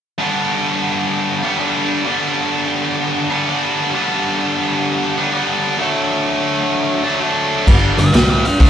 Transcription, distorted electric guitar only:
0.18 1.44 G2 medium
0.18 1.42 D3 medium
0.18 1.44 G3 medium
0.18 1.43 B3 medium
0.18 1.42 D4 medium
1.43 1.57 G2 medium
1.43 1.57 D3 medium
1.43 1.59 G3 medium
1.43 1.59 B3 medium
1.43 1.59 D4 medium
1.57 2.04 G2 medium
1.57 2.04 D3 medium
1.57 2.05 G3 medium
1.57 2.06 B3 medium
1.57 2.06 D4 medium
2.05 3.28 G2 medium
2.05 3.29 D3 medium
2.05 3.29 G3 medium
2.05 3.29 B3 medium
2.05 3.30 D4 medium
3.30 3.45 G2 medium
3.30 3.46 D3 medium
3.30 3.45 G3 medium
3.30 3.45 B3 medium
3.30 3.48 D4 medium
3.46 3.92 G2 medium
3.46 3.92 D3 medium
3.46 3.93 G3 medium
3.46 3.93 B3 medium
3.46 3.95 D4 medium
3.94 5.16 G2 medium
3.94 5.16 D3 medium
3.94 5.17 G3 medium
3.94 5.17 B3 medium
3.94 5.17 D4 medium
5.17 5.31 G2 medium
5.17 5.31 D3 medium
5.17 5.32 G3 medium
5.17 5.32 B3 medium
5.17 5.34 D4 medium
5.32 5.79 G2 medium
5.32 5.77 D3 medium
5.32 5.78 G3 medium
5.32 5.79 B3 medium
5.32 5.80 D4 medium
5.78 7.02 D3 medium
5.78 7.02 F#3 medium
5.78 7.03 A3 medium
5.78 7.03 D4 medium
7.04 7.18 D3 medium
7.04 7.19 F#3 medium
7.04 7.19 A3 medium
7.04 7.19 D4 medium
7.19 7.65 D3 medium
7.19 7.66 F#3 medium
7.19 7.66 A3 medium
7.19 7.66 D4 medium
7.67 7.97 G2 medium
7.67 7.97 D3 medium
7.67 7.97 G3 medium
7.98 8.10 G2 medium
7.98 8.10 D3 medium
8.13 8.43 C3 medium
8.13 8.43 G3 medium
8.13 8.43 C4 medium
8.44 muted distorted electric guitar stroke medium
8.60 8.70 D3 medium
8.60 8.70 A3 loud
8.60 8.70 D4 loud

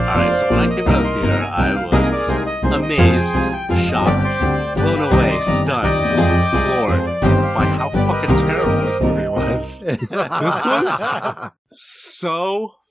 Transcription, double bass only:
0.15 0.30 F1 medium
0.51 0.66 A#1 medium
0.87 1.02 C2 loud
1.22 1.37 G1 medium
1.57 1.72 C2 medium
1.93 2.08 C2 loud
2.28 2.43 C2 medium
2.63 2.78 C2 medium
2.98 3.13 F2 loud
3.34 3.49 C2 medium
3.69 3.84 F2 medium
3.88 4.05 F1 medium
4.05 4.20 G1 medium
4.40 4.55 D2 medium
4.76 4.91 G1 medium
5.11 5.27 C2 loud
5.48 5.63 G1 medium
5.83 5.98 C2 medium
6.01 6.17 D#2 medium
6.18 6.33 F2 loud
6.53 6.68 C2 medium
6.88 7.03 F2 medium
7.23 7.38 G1 loud
7.58 7.73 G1 medium
7.94 8.09 G1 medium
8.28 8.44 C2 loud
8.65 8.80 G1 medium
9.01 9.16 C2 medium
9.36 9.51 C2 medium

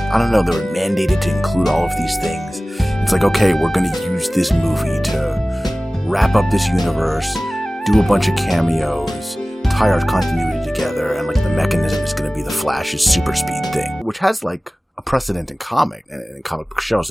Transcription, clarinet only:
0.00 0.54 G5 loud
0.52 0.91 B4 medium
0.90 1.11 C5 medium
1.09 1.48 D5 medium
1.46 1.67 E5 medium
1.65 2.51 F#5 medium
2.79 3.95 G5 loud
3.94 4.33 B4 medium
4.32 4.51 C5 medium
4.50 4.88 E5 medium
4.87 5.09 D5 medium
5.07 5.93 E5 medium
6.22 6.38 G5 medium
6.36 6.50 A5 medium
6.51 6.67 A5 medium
6.66 6.79 G5 medium
6.80 6.94 F5 medium
6.93 7.09 E5 medium
7.08 7.24 F5 medium
7.22 7.35 G5 medium
7.35 7.53 B5 medium
7.51 7.67 A5 medium
7.66 7.82 G5 medium
7.80 7.95 A5 medium
7.94 8.10 G5 medium
8.09 8.24 F5 medium
8.23 8.38 A5 medium
8.37 8.53 G5 medium
8.51 9.36 F5 medium
9.65 9.80 G5 medium
9.78 9.95 A5 medium
9.93 10.08 G5 medium
10.07 10.23 A5 loud
10.21 10.36 G5 loud
10.37 10.54 F#5 medium
10.52 10.65 E5 medium
10.66 10.81 D5 medium
10.79 11.38 B4 medium
11.37 12.50 D5 medium
13.07 14.02 F#5 medium

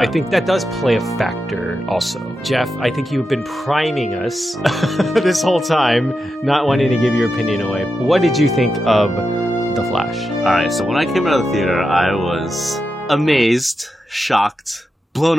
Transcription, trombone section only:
0.00 0.17 C3 loud
0.17 2.32 A#2 loud
2.36 2.62 C3 medium
2.36 2.62 C4 medium
4.53 4.79 C3 medium
4.53 4.79 C4 medium
6.68 10.97 F3 medium
6.68 10.97 A#3 medium
11.01 13.19 F3 loud
11.01 13.43 G#3 loud
13.22 13.43 D#3 medium

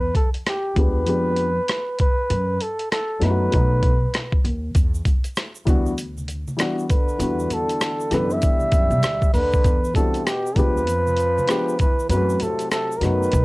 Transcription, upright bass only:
0.76 1.07 D2 medium
1.07 1.57 F2 loud
2.30 2.55 F#2 loud
3.21 3.47 F#2 medium
3.53 4.03 B1 medium
4.44 4.70 D#2 medium
4.75 5.00 E2 loud
5.67 6.43 D2 medium
7.19 7.45 E2 loud
8.11 8.37 F#2 medium
8.72 8.88 F#2 medium
8.90 9.03 B1 medium
9.03 9.28 D2 medium
9.34 9.59 D#2 medium
9.64 9.90 E2 loud
10.56 10.87 D2 medium
10.87 11.37 F2 loud
12.09 12.35 F#2 loud
13.01 13.26 F#2 medium
13.33 13.45 B1 loud

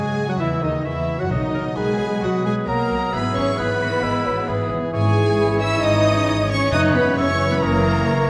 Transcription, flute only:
0.00 0.42 C#6 medium
0.41 0.84 E6 medium
0.85 1.30 C#6 medium
1.31 1.78 D#6 medium
1.76 2.22 B5 medium
2.22 2.67 D#6 medium
2.68 3.15 D#6 medium
3.14 3.60 E6 medium
3.58 4.04 F#6 medium
4.03 4.48 E6 medium
4.48 4.92 D#6 medium
4.93 5.37 C#6 medium
5.39 6.43 B5 medium
6.73 7.15 F#6 loud
7.18 7.64 E6 medium
7.62 8.07 D#6 medium
8.07 8.29 C#6 medium

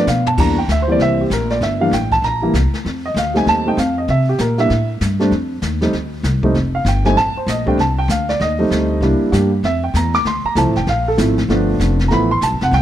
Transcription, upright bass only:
0.07 0.37 B2 medium
0.38 0.67 E2 medium
0.68 0.98 D2 medium
0.98 1.29 C2 medium
1.30 1.60 A#1 medium
1.61 1.91 G1 medium
1.91 2.22 A1 medium
2.22 2.52 A#1 medium
2.54 2.72 C2 medium
2.73 muted upright bass stroke soft
2.85 3.14 F2 medium
3.14 3.45 D2 medium
3.46 3.76 D#2 medium
3.77 4.07 F2 medium
4.08 4.38 C3 medium
4.39 4.69 A#2 medium
4.70 5.00 A2 medium
5.01 5.30 G2 medium
5.31 5.61 F2 medium
5.62 5.92 D#2 medium
5.93 6.23 D2 medium
6.23 6.53 C2 medium
6.54 6.84 F1 medium
6.85 7.15 G1 loud
7.16 7.34 A1 medium
7.35 muted upright bass stroke soft
7.46 7.77 A#1 medium
7.78 8.08 C2 medium
8.08 8.39 D2 loud
8.40 8.70 D#2 medium
8.70 9.00 D2 medium
9.01 9.19 C2 medium
9.20 muted upright bass stroke soft
9.32 9.62 G2 medium
9.63 9.93 F2 medium
9.94 10.24 E2 medium
10.24 10.43 D2 medium
10.44 muted upright bass stroke soft
10.55 10.66 C2 medium
10.66 10.75 A1 medium
10.76 10.86 F1 medium
10.87 11.17 A#1 medium
11.18 11.48 G#1 medium
11.48 11.79 G1 medium
11.80 12.10 F1 medium
12.10 12.40 A1 medium
12.41 12.54 B1 medium
12.52 12.61 G1 medium
12.62 12.71 F1 medium
12.71 12.81 C2 medium

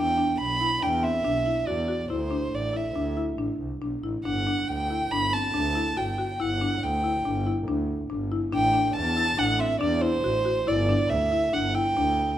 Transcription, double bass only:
0.00 0.29 E2 medium
0.39 0.72 B1 medium
0.81 1.14 E2 medium
1.24 1.57 B1 medium
1.67 1.99 E2 medium
2.09 2.42 D2 medium
2.52 2.85 A1 medium
2.95 3.28 D2 medium
3.38 3.54 A1 medium
3.60 3.80 C2 medium
3.81 4.01 B1 medium
4.03 4.23 A1 medium
4.24 4.57 G1 medium
4.68 5.01 D2 medium
5.11 5.44 G1 medium
5.54 5.87 D2 medium
5.97 6.30 G1 medium
6.40 6.72 G1 medium
6.82 7.15 D2 medium
7.25 7.58 G1 loud
7.67 8.00 D2 medium
8.10 8.42 G1 medium
8.52 8.85 A1 loud
8.95 9.28 E2 medium
9.38 9.71 A1 loud
9.80 10.13 E2 loud
10.23 10.56 A1 medium
10.67 11.00 G1 loud
11.09 11.42 D2 medium
11.53 11.86 G1 medium
11.96 12.30 D2 medium

